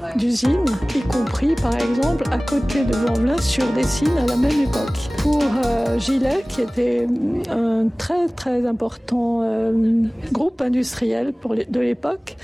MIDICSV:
0, 0, Header, 1, 7, 480
1, 0, Start_track
1, 0, Tempo, 451128
1, 475, Time_signature, 4, 2, 24, 8
1, 12442, End_track
2, 0, Start_track
2, 0, Title_t, "Harp"
2, 0, Program_c, 0, 46
2, 476, Note_on_c, 0, 70, 101
2, 865, Note_off_c, 0, 70, 0
2, 869, Note_on_c, 0, 70, 91
2, 1583, Note_off_c, 0, 70, 0
2, 1587, Note_on_c, 0, 70, 95
2, 2064, Note_off_c, 0, 70, 0
2, 2068, Note_on_c, 0, 70, 92
2, 2550, Note_on_c, 0, 74, 91
2, 2876, Note_on_c, 0, 75, 94
2, 2940, Note_off_c, 0, 74, 0
2, 3270, Note_on_c, 0, 74, 97
2, 3334, Note_off_c, 0, 75, 0
2, 3592, Note_off_c, 0, 70, 0
2, 3596, Note_on_c, 0, 70, 90
2, 3835, Note_on_c, 0, 67, 85
2, 4309, Note_off_c, 0, 70, 0
2, 4314, Note_on_c, 0, 70, 104
2, 4704, Note_off_c, 0, 70, 0
2, 4708, Note_on_c, 0, 70, 97
2, 5235, Note_off_c, 0, 74, 0
2, 5424, Note_off_c, 0, 70, 0
2, 5428, Note_on_c, 0, 70, 95
2, 5905, Note_off_c, 0, 70, 0
2, 5910, Note_on_c, 0, 70, 98
2, 6339, Note_off_c, 0, 67, 0
2, 6386, Note_on_c, 0, 74, 96
2, 6713, Note_on_c, 0, 75, 97
2, 6777, Note_off_c, 0, 74, 0
2, 7107, Note_on_c, 0, 74, 101
2, 7171, Note_off_c, 0, 75, 0
2, 7436, Note_on_c, 0, 72, 94
2, 7671, Note_off_c, 0, 70, 0
2, 7675, Note_on_c, 0, 70, 85
2, 9072, Note_off_c, 0, 74, 0
2, 9542, Note_off_c, 0, 72, 0
2, 9932, Note_off_c, 0, 70, 0
2, 12442, End_track
3, 0, Start_track
3, 0, Title_t, "Synth stab"
3, 0, Program_c, 1, 62
3, 474, Note_on_c, 1, 61, 88
3, 474, Note_on_c, 1, 72, 98
3, 475, Note_on_c, 1, 63, 81
3, 475, Note_on_c, 1, 68, 82
3, 629, Note_off_c, 1, 61, 0
3, 629, Note_off_c, 1, 63, 0
3, 629, Note_off_c, 1, 68, 0
3, 629, Note_off_c, 1, 72, 0
3, 1196, Note_on_c, 1, 59, 99
3, 1196, Note_on_c, 1, 61, 93
3, 1196, Note_on_c, 1, 66, 93
3, 1196, Note_on_c, 1, 68, 110
3, 1349, Note_off_c, 1, 59, 0
3, 1349, Note_off_c, 1, 61, 0
3, 1349, Note_off_c, 1, 66, 0
3, 1349, Note_off_c, 1, 68, 0
3, 1915, Note_on_c, 1, 61, 81
3, 1916, Note_on_c, 1, 59, 88
3, 1916, Note_on_c, 1, 66, 79
3, 1916, Note_on_c, 1, 70, 98
3, 2134, Note_off_c, 1, 59, 0
3, 2134, Note_off_c, 1, 61, 0
3, 2135, Note_off_c, 1, 66, 0
3, 2135, Note_off_c, 1, 70, 0
3, 2156, Note_on_c, 1, 59, 78
3, 2156, Note_on_c, 1, 61, 69
3, 2156, Note_on_c, 1, 66, 71
3, 2156, Note_on_c, 1, 70, 88
3, 2309, Note_off_c, 1, 59, 0
3, 2310, Note_off_c, 1, 61, 0
3, 2310, Note_off_c, 1, 66, 0
3, 2310, Note_off_c, 1, 70, 0
3, 2396, Note_on_c, 1, 63, 89
3, 2396, Note_on_c, 1, 67, 81
3, 2396, Note_on_c, 1, 68, 82
3, 2396, Note_on_c, 1, 70, 97
3, 2549, Note_off_c, 1, 63, 0
3, 2549, Note_off_c, 1, 67, 0
3, 2549, Note_off_c, 1, 68, 0
3, 2550, Note_off_c, 1, 70, 0
3, 3115, Note_on_c, 1, 63, 100
3, 3115, Note_on_c, 1, 67, 92
3, 3115, Note_on_c, 1, 68, 95
3, 3115, Note_on_c, 1, 70, 110
3, 3269, Note_off_c, 1, 63, 0
3, 3269, Note_off_c, 1, 67, 0
3, 3269, Note_off_c, 1, 68, 0
3, 3269, Note_off_c, 1, 70, 0
3, 3835, Note_on_c, 1, 62, 90
3, 3835, Note_on_c, 1, 65, 79
3, 3835, Note_on_c, 1, 70, 99
3, 3836, Note_on_c, 1, 63, 82
3, 4054, Note_off_c, 1, 62, 0
3, 4054, Note_off_c, 1, 63, 0
3, 4054, Note_off_c, 1, 65, 0
3, 4054, Note_off_c, 1, 70, 0
3, 4075, Note_on_c, 1, 62, 78
3, 4075, Note_on_c, 1, 63, 70
3, 4075, Note_on_c, 1, 65, 72
3, 4075, Note_on_c, 1, 70, 85
3, 4229, Note_off_c, 1, 62, 0
3, 4229, Note_off_c, 1, 63, 0
3, 4229, Note_off_c, 1, 65, 0
3, 4229, Note_off_c, 1, 70, 0
3, 4314, Note_on_c, 1, 61, 89
3, 4314, Note_on_c, 1, 63, 82
3, 4314, Note_on_c, 1, 68, 81
3, 4314, Note_on_c, 1, 72, 98
3, 4469, Note_off_c, 1, 61, 0
3, 4469, Note_off_c, 1, 63, 0
3, 4469, Note_off_c, 1, 68, 0
3, 4469, Note_off_c, 1, 72, 0
3, 5033, Note_on_c, 1, 59, 101
3, 5034, Note_on_c, 1, 61, 95
3, 5034, Note_on_c, 1, 66, 92
3, 5034, Note_on_c, 1, 68, 113
3, 5188, Note_off_c, 1, 59, 0
3, 5188, Note_off_c, 1, 61, 0
3, 5188, Note_off_c, 1, 66, 0
3, 5188, Note_off_c, 1, 68, 0
3, 5754, Note_on_c, 1, 61, 84
3, 5755, Note_on_c, 1, 59, 90
3, 5755, Note_on_c, 1, 66, 81
3, 5755, Note_on_c, 1, 70, 98
3, 5974, Note_off_c, 1, 59, 0
3, 5974, Note_off_c, 1, 61, 0
3, 5974, Note_off_c, 1, 66, 0
3, 5974, Note_off_c, 1, 70, 0
3, 5995, Note_on_c, 1, 59, 78
3, 5995, Note_on_c, 1, 61, 72
3, 5995, Note_on_c, 1, 66, 70
3, 5995, Note_on_c, 1, 70, 86
3, 6149, Note_off_c, 1, 59, 0
3, 6149, Note_off_c, 1, 61, 0
3, 6149, Note_off_c, 1, 66, 0
3, 6149, Note_off_c, 1, 70, 0
3, 6235, Note_on_c, 1, 63, 87
3, 6235, Note_on_c, 1, 67, 83
3, 6235, Note_on_c, 1, 68, 81
3, 6235, Note_on_c, 1, 70, 98
3, 6389, Note_off_c, 1, 63, 0
3, 6389, Note_off_c, 1, 67, 0
3, 6389, Note_off_c, 1, 68, 0
3, 6389, Note_off_c, 1, 70, 0
3, 6955, Note_on_c, 1, 63, 100
3, 6955, Note_on_c, 1, 67, 93
3, 6955, Note_on_c, 1, 68, 94
3, 6956, Note_on_c, 1, 70, 113
3, 7109, Note_off_c, 1, 63, 0
3, 7109, Note_off_c, 1, 67, 0
3, 7109, Note_off_c, 1, 68, 0
3, 7109, Note_off_c, 1, 70, 0
3, 12442, End_track
4, 0, Start_track
4, 0, Title_t, "Analog synth pad"
4, 0, Program_c, 2, 89
4, 474, Note_on_c, 2, 63, 87
4, 475, Note_on_c, 2, 56, 78
4, 475, Note_on_c, 2, 60, 72
4, 476, Note_on_c, 2, 61, 79
4, 1183, Note_off_c, 2, 56, 0
4, 1187, Note_off_c, 2, 63, 0
4, 1188, Note_off_c, 2, 60, 0
4, 1194, Note_on_c, 2, 58, 86
4, 1195, Note_on_c, 2, 66, 92
4, 1196, Note_on_c, 2, 56, 77
4, 2376, Note_off_c, 2, 61, 0
4, 2383, Note_off_c, 2, 56, 0
4, 2383, Note_off_c, 2, 66, 0
4, 2395, Note_on_c, 2, 56, 79
4, 2395, Note_on_c, 2, 63, 80
4, 2395, Note_on_c, 2, 67, 87
4, 3345, Note_off_c, 2, 67, 0
4, 3346, Note_off_c, 2, 56, 0
4, 3356, Note_on_c, 2, 62, 72
4, 3357, Note_on_c, 2, 65, 86
4, 4283, Note_off_c, 2, 58, 0
4, 4306, Note_off_c, 2, 62, 0
4, 4306, Note_off_c, 2, 65, 0
4, 4314, Note_on_c, 2, 61, 80
4, 4315, Note_on_c, 2, 68, 87
4, 4316, Note_on_c, 2, 58, 78
4, 5009, Note_off_c, 2, 63, 0
4, 5021, Note_off_c, 2, 58, 0
4, 5028, Note_off_c, 2, 68, 0
4, 5032, Note_on_c, 2, 66, 89
4, 5034, Note_on_c, 2, 58, 86
4, 5035, Note_on_c, 2, 59, 76
4, 6215, Note_off_c, 2, 61, 0
4, 6222, Note_off_c, 2, 66, 0
4, 6223, Note_off_c, 2, 59, 0
4, 6235, Note_on_c, 2, 56, 82
4, 6236, Note_on_c, 2, 63, 74
4, 6236, Note_on_c, 2, 67, 89
4, 7186, Note_off_c, 2, 56, 0
4, 7186, Note_off_c, 2, 63, 0
4, 7186, Note_off_c, 2, 67, 0
4, 7197, Note_on_c, 2, 63, 75
4, 7197, Note_on_c, 2, 65, 88
4, 7198, Note_on_c, 2, 62, 73
4, 8123, Note_off_c, 2, 58, 0
4, 8146, Note_off_c, 2, 63, 0
4, 8146, Note_off_c, 2, 65, 0
4, 8147, Note_off_c, 2, 62, 0
4, 12442, End_track
5, 0, Start_track
5, 0, Title_t, "Ambient pad"
5, 0, Program_c, 3, 92
5, 2395, Note_on_c, 3, 51, 73
5, 5515, Note_off_c, 3, 51, 0
5, 12442, End_track
6, 0, Start_track
6, 0, Title_t, "Detuned saw bass"
6, 0, Program_c, 4, 39
6, 870, Note_on_c, 4, 34, 101
6, 936, Note_off_c, 4, 34, 0
6, 1110, Note_on_c, 4, 34, 80
6, 1176, Note_off_c, 4, 34, 0
6, 1675, Note_on_c, 4, 32, 100
6, 1794, Note_off_c, 4, 32, 0
6, 2156, Note_on_c, 4, 27, 89
6, 2274, Note_off_c, 4, 27, 0
6, 2790, Note_on_c, 4, 29, 100
6, 2856, Note_off_c, 4, 29, 0
6, 3029, Note_on_c, 4, 29, 79
6, 3096, Note_off_c, 4, 29, 0
6, 3595, Note_on_c, 4, 36, 101
6, 3714, Note_off_c, 4, 36, 0
6, 4078, Note_on_c, 4, 31, 87
6, 4195, Note_off_c, 4, 31, 0
6, 4709, Note_on_c, 4, 34, 100
6, 4775, Note_off_c, 4, 34, 0
6, 4950, Note_on_c, 4, 34, 80
6, 5016, Note_off_c, 4, 34, 0
6, 5514, Note_on_c, 4, 32, 101
6, 5633, Note_off_c, 4, 32, 0
6, 5995, Note_on_c, 4, 27, 89
6, 6113, Note_off_c, 4, 27, 0
6, 6629, Note_on_c, 4, 29, 102
6, 6695, Note_off_c, 4, 29, 0
6, 6869, Note_on_c, 4, 29, 81
6, 6936, Note_off_c, 4, 29, 0
6, 7435, Note_on_c, 4, 36, 103
6, 7553, Note_off_c, 4, 36, 0
6, 12442, End_track
7, 0, Start_track
7, 0, Title_t, "Drums"
7, 474, Note_on_c, 9, 36, 116
7, 476, Note_on_c, 9, 42, 67
7, 581, Note_off_c, 9, 36, 0
7, 582, Note_off_c, 9, 42, 0
7, 715, Note_on_c, 9, 46, 114
7, 715, Note_on_c, 9, 76, 76
7, 822, Note_off_c, 9, 46, 0
7, 822, Note_off_c, 9, 76, 0
7, 955, Note_on_c, 9, 38, 123
7, 955, Note_on_c, 9, 42, 68
7, 1061, Note_off_c, 9, 38, 0
7, 1061, Note_off_c, 9, 42, 0
7, 1196, Note_on_c, 9, 37, 33
7, 1196, Note_on_c, 9, 46, 98
7, 1302, Note_off_c, 9, 37, 0
7, 1302, Note_off_c, 9, 46, 0
7, 1348, Note_on_c, 9, 36, 106
7, 1349, Note_on_c, 9, 76, 57
7, 1436, Note_on_c, 9, 37, 32
7, 1436, Note_on_c, 9, 42, 64
7, 1454, Note_off_c, 9, 36, 0
7, 1456, Note_off_c, 9, 76, 0
7, 1542, Note_off_c, 9, 37, 0
7, 1542, Note_off_c, 9, 42, 0
7, 1675, Note_on_c, 9, 36, 105
7, 1676, Note_on_c, 9, 37, 69
7, 1676, Note_on_c, 9, 46, 110
7, 1781, Note_off_c, 9, 36, 0
7, 1783, Note_off_c, 9, 37, 0
7, 1783, Note_off_c, 9, 46, 0
7, 1829, Note_on_c, 9, 42, 70
7, 1916, Note_off_c, 9, 42, 0
7, 1916, Note_on_c, 9, 38, 119
7, 1916, Note_on_c, 9, 42, 68
7, 2023, Note_off_c, 9, 38, 0
7, 2023, Note_off_c, 9, 42, 0
7, 2155, Note_on_c, 9, 46, 98
7, 2262, Note_off_c, 9, 46, 0
7, 2395, Note_on_c, 9, 36, 120
7, 2396, Note_on_c, 9, 42, 64
7, 2501, Note_off_c, 9, 36, 0
7, 2502, Note_off_c, 9, 42, 0
7, 2635, Note_on_c, 9, 46, 107
7, 2635, Note_on_c, 9, 76, 74
7, 2741, Note_off_c, 9, 46, 0
7, 2741, Note_off_c, 9, 76, 0
7, 2875, Note_on_c, 9, 38, 125
7, 2875, Note_on_c, 9, 42, 65
7, 2982, Note_off_c, 9, 38, 0
7, 2982, Note_off_c, 9, 42, 0
7, 3115, Note_on_c, 9, 46, 94
7, 3222, Note_off_c, 9, 46, 0
7, 3268, Note_on_c, 9, 36, 110
7, 3269, Note_on_c, 9, 76, 59
7, 3354, Note_on_c, 9, 42, 63
7, 3374, Note_off_c, 9, 36, 0
7, 3376, Note_off_c, 9, 76, 0
7, 3461, Note_off_c, 9, 42, 0
7, 3509, Note_on_c, 9, 37, 72
7, 3595, Note_on_c, 9, 36, 110
7, 3595, Note_on_c, 9, 46, 107
7, 3595, Note_on_c, 9, 76, 79
7, 3615, Note_off_c, 9, 37, 0
7, 3701, Note_off_c, 9, 36, 0
7, 3701, Note_off_c, 9, 46, 0
7, 3701, Note_off_c, 9, 76, 0
7, 3748, Note_on_c, 9, 42, 65
7, 3835, Note_off_c, 9, 42, 0
7, 3835, Note_on_c, 9, 38, 121
7, 3835, Note_on_c, 9, 42, 63
7, 3941, Note_off_c, 9, 38, 0
7, 3941, Note_off_c, 9, 42, 0
7, 3988, Note_on_c, 9, 37, 53
7, 4075, Note_on_c, 9, 46, 96
7, 4095, Note_off_c, 9, 37, 0
7, 4181, Note_off_c, 9, 46, 0
7, 4313, Note_on_c, 9, 54, 51
7, 4314, Note_on_c, 9, 42, 64
7, 4315, Note_on_c, 9, 36, 122
7, 4419, Note_off_c, 9, 54, 0
7, 4420, Note_off_c, 9, 42, 0
7, 4421, Note_off_c, 9, 36, 0
7, 4465, Note_on_c, 9, 54, 29
7, 4554, Note_off_c, 9, 54, 0
7, 4554, Note_on_c, 9, 54, 101
7, 4555, Note_on_c, 9, 46, 103
7, 4555, Note_on_c, 9, 76, 78
7, 4660, Note_off_c, 9, 54, 0
7, 4661, Note_off_c, 9, 46, 0
7, 4661, Note_off_c, 9, 76, 0
7, 4713, Note_on_c, 9, 54, 42
7, 4795, Note_on_c, 9, 38, 127
7, 4795, Note_on_c, 9, 42, 64
7, 4808, Note_off_c, 9, 54, 0
7, 4808, Note_on_c, 9, 54, 53
7, 4902, Note_off_c, 9, 38, 0
7, 4902, Note_off_c, 9, 42, 0
7, 4915, Note_off_c, 9, 54, 0
7, 4949, Note_on_c, 9, 54, 27
7, 5035, Note_on_c, 9, 37, 32
7, 5035, Note_on_c, 9, 46, 93
7, 5042, Note_off_c, 9, 54, 0
7, 5042, Note_on_c, 9, 54, 104
7, 5141, Note_off_c, 9, 37, 0
7, 5141, Note_off_c, 9, 46, 0
7, 5148, Note_off_c, 9, 54, 0
7, 5188, Note_on_c, 9, 36, 112
7, 5188, Note_on_c, 9, 76, 60
7, 5190, Note_on_c, 9, 54, 41
7, 5274, Note_on_c, 9, 37, 31
7, 5274, Note_on_c, 9, 42, 61
7, 5280, Note_off_c, 9, 54, 0
7, 5280, Note_on_c, 9, 54, 61
7, 5294, Note_off_c, 9, 36, 0
7, 5294, Note_off_c, 9, 76, 0
7, 5381, Note_off_c, 9, 37, 0
7, 5381, Note_off_c, 9, 42, 0
7, 5387, Note_off_c, 9, 54, 0
7, 5424, Note_on_c, 9, 54, 28
7, 5514, Note_on_c, 9, 36, 114
7, 5514, Note_on_c, 9, 37, 69
7, 5514, Note_on_c, 9, 46, 104
7, 5521, Note_off_c, 9, 54, 0
7, 5521, Note_on_c, 9, 54, 105
7, 5621, Note_off_c, 9, 36, 0
7, 5621, Note_off_c, 9, 37, 0
7, 5621, Note_off_c, 9, 46, 0
7, 5627, Note_off_c, 9, 54, 0
7, 5666, Note_on_c, 9, 54, 39
7, 5668, Note_on_c, 9, 42, 65
7, 5752, Note_off_c, 9, 54, 0
7, 5752, Note_on_c, 9, 54, 57
7, 5755, Note_off_c, 9, 42, 0
7, 5755, Note_on_c, 9, 38, 125
7, 5755, Note_on_c, 9, 42, 65
7, 5858, Note_off_c, 9, 54, 0
7, 5861, Note_off_c, 9, 38, 0
7, 5861, Note_off_c, 9, 42, 0
7, 5908, Note_on_c, 9, 54, 31
7, 5989, Note_off_c, 9, 54, 0
7, 5989, Note_on_c, 9, 54, 95
7, 5995, Note_on_c, 9, 46, 92
7, 6095, Note_off_c, 9, 54, 0
7, 6101, Note_off_c, 9, 46, 0
7, 6155, Note_on_c, 9, 54, 38
7, 6230, Note_off_c, 9, 54, 0
7, 6230, Note_on_c, 9, 54, 59
7, 6234, Note_on_c, 9, 36, 127
7, 6235, Note_on_c, 9, 42, 62
7, 6336, Note_off_c, 9, 54, 0
7, 6341, Note_off_c, 9, 36, 0
7, 6341, Note_off_c, 9, 42, 0
7, 6394, Note_on_c, 9, 54, 29
7, 6471, Note_off_c, 9, 54, 0
7, 6471, Note_on_c, 9, 54, 86
7, 6476, Note_on_c, 9, 46, 101
7, 6476, Note_on_c, 9, 76, 82
7, 6577, Note_off_c, 9, 54, 0
7, 6582, Note_off_c, 9, 46, 0
7, 6582, Note_off_c, 9, 76, 0
7, 6630, Note_on_c, 9, 54, 39
7, 6709, Note_off_c, 9, 54, 0
7, 6709, Note_on_c, 9, 54, 52
7, 6715, Note_on_c, 9, 38, 127
7, 6715, Note_on_c, 9, 42, 66
7, 6816, Note_off_c, 9, 54, 0
7, 6822, Note_off_c, 9, 38, 0
7, 6822, Note_off_c, 9, 42, 0
7, 6864, Note_on_c, 9, 54, 29
7, 6955, Note_on_c, 9, 46, 87
7, 6956, Note_off_c, 9, 54, 0
7, 6956, Note_on_c, 9, 54, 94
7, 7061, Note_off_c, 9, 46, 0
7, 7063, Note_off_c, 9, 54, 0
7, 7108, Note_on_c, 9, 36, 110
7, 7108, Note_on_c, 9, 76, 64
7, 7109, Note_on_c, 9, 54, 43
7, 7195, Note_on_c, 9, 42, 64
7, 7196, Note_off_c, 9, 54, 0
7, 7196, Note_on_c, 9, 54, 62
7, 7214, Note_off_c, 9, 36, 0
7, 7214, Note_off_c, 9, 76, 0
7, 7301, Note_off_c, 9, 42, 0
7, 7302, Note_off_c, 9, 54, 0
7, 7349, Note_on_c, 9, 37, 67
7, 7351, Note_on_c, 9, 54, 30
7, 7435, Note_on_c, 9, 36, 110
7, 7435, Note_on_c, 9, 46, 102
7, 7435, Note_on_c, 9, 76, 84
7, 7437, Note_off_c, 9, 54, 0
7, 7437, Note_on_c, 9, 54, 106
7, 7455, Note_off_c, 9, 37, 0
7, 7541, Note_off_c, 9, 36, 0
7, 7541, Note_off_c, 9, 46, 0
7, 7541, Note_off_c, 9, 76, 0
7, 7544, Note_off_c, 9, 54, 0
7, 7588, Note_on_c, 9, 42, 66
7, 7588, Note_on_c, 9, 54, 41
7, 7675, Note_off_c, 9, 42, 0
7, 7675, Note_on_c, 9, 38, 125
7, 7675, Note_on_c, 9, 42, 65
7, 7677, Note_off_c, 9, 54, 0
7, 7677, Note_on_c, 9, 54, 57
7, 7781, Note_off_c, 9, 38, 0
7, 7781, Note_off_c, 9, 42, 0
7, 7784, Note_off_c, 9, 54, 0
7, 7824, Note_on_c, 9, 54, 30
7, 7828, Note_on_c, 9, 36, 64
7, 7830, Note_on_c, 9, 37, 52
7, 7915, Note_on_c, 9, 46, 89
7, 7918, Note_off_c, 9, 54, 0
7, 7918, Note_on_c, 9, 54, 97
7, 7934, Note_off_c, 9, 36, 0
7, 7936, Note_off_c, 9, 37, 0
7, 8021, Note_off_c, 9, 46, 0
7, 8024, Note_off_c, 9, 54, 0
7, 8073, Note_on_c, 9, 54, 39
7, 8180, Note_off_c, 9, 54, 0
7, 12442, End_track
0, 0, End_of_file